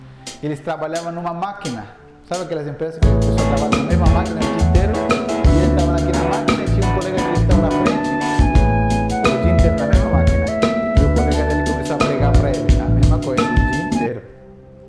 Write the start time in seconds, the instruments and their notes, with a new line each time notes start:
0.27 closed hi-hat
0.96 closed hi-hat
1.65 closed hi-hat
2.34 closed hi-hat
3.02 fingered electric bass A1, tine electric piano A3 E4 G#4 B4 C#5, kick, closed hi-hat
3.22 closed hi-hat
3.37 clean electric guitar E4 G#4 C#5, closed hi-hat, muted conga
3.57 closed hi-hat
3.72 muted clean electric guitar stroke, muted fingered electric bass stroke, cross-stick, closed hi-hat, high conga
3.90 fingered electric bass E2, closed hi-hat
4.06 clean electric guitar E4 G#4 C#5, kick, closed hi-hat
4.25 muted clean electric guitar stroke, closed hi-hat
4.40 clean electric guitar E4 G#4 C#5, tine electric piano E5 A5, muted fingered electric bass stroke, closed hi-hat, muted conga
4.59 fingered electric bass E2, tine electric piano C#5 F#5, closed hi-hat
4.75 muted clean electric guitar stroke, kick, cross-stick, closed hi-hat
4.94 clean electric guitar E4 G#4 C#5, tine electric piano B4 E5, closed hi-hat
5.09 tine electric piano G#4 C#5, cross-stick, closed hi-hat, high conga
5.29 clean electric guitar E4 G#4 E5, tine electric piano E4 A4, closed hi-hat
5.44 fingered electric bass D2, tine electric piano D3 D4 F#4 B4 E5, muted clean electric guitar stroke, kick, open hi-hat
5.63 muted clean electric guitar stroke, closed hi-hat, high conga
5.79 closed hi-hat
5.98 closed hi-hat
6.13 clean electric guitar D4 F#4 B4, closed hi-hat, muted conga
6.33 closed hi-hat
6.48 muted clean electric guitar stroke, muted fingered electric bass stroke, cross-stick, closed hi-hat, high conga
6.67 fingered electric bass A1, closed hi-hat
6.82 clean electric guitar D4 F#4 B4, closed hi-hat
7.01 muted clean electric guitar stroke, closed hi-hat
7.17 clean electric guitar D4 F#4 B4, muted fingered electric bass stroke, closed hi-hat, muted conga
7.35 fingered electric bass A1, closed hi-hat
7.50 tine electric piano D3 D4 F#4 B4 E5, muted clean electric guitar stroke, kick, cross-stick, closed hi-hat, low conga
7.70 clean electric guitar D4 F#4 B4, closed hi-hat
7.86 flute A5, cross-stick, closed hi-hat, high conga
8.04 closed hi-hat
8.20 clean electric guitar D4 F#4 B4, open hi-hat
8.39 flute G#5, muted clean electric guitar stroke, kick, closed hi-hat, high conga
8.54 fingered electric bass A1, tine electric piano A3 E4 G#4 B4 C#5, kick, closed hi-hat
8.90 closed hi-hat, muted conga
9.09 flute F#5, closed hi-hat
9.22 tine electric piano A3 E4 G#4 B4 E5, muted fingered electric bass stroke, cross-stick, closed hi-hat, high conga
9.27 flute E5
9.44 fingered electric bass E2
9.59 kick, closed hi-hat
9.78 flute D5, closed hi-hat
9.93 flute C#5, muted fingered electric bass stroke, kick, closed hi-hat, muted conga
10.13 fingered electric bass E2
10.27 kick, closed hi-hat, muted conga
10.47 flute E5, closed hi-hat
10.62 cross-stick, closed hi-hat, high conga
10.83 high conga
10.95 fingered electric bass D2, tine electric piano D3 D4 F#4 B4 E5, kick, closed hi-hat
11.16 flute F#5, closed hi-hat, high conga
11.31 flute A5, closed hi-hat
11.50 closed hi-hat
11.66 closed hi-hat, muted conga
11.85 closed hi-hat
11.99 tine electric piano D3 D4 F#4 B4 E5, muted fingered electric bass stroke, cross-stick, closed hi-hat, high conga
12.20 fingered electric bass A1
12.34 kick, closed hi-hat
12.54 closed hi-hat
12.69 muted fingered electric bass stroke, kick, closed hi-hat, muted conga
12.88 fingered electric bass A1
13.03 kick, closed hi-hat, muted conga
13.22 closed hi-hat
13.37 flute A5, cross-stick, closed hi-hat, high conga
13.56 kick, closed hi-hat, high conga
13.73 closed hi-hat
13.92 flute G#5, closed hi-hat, high conga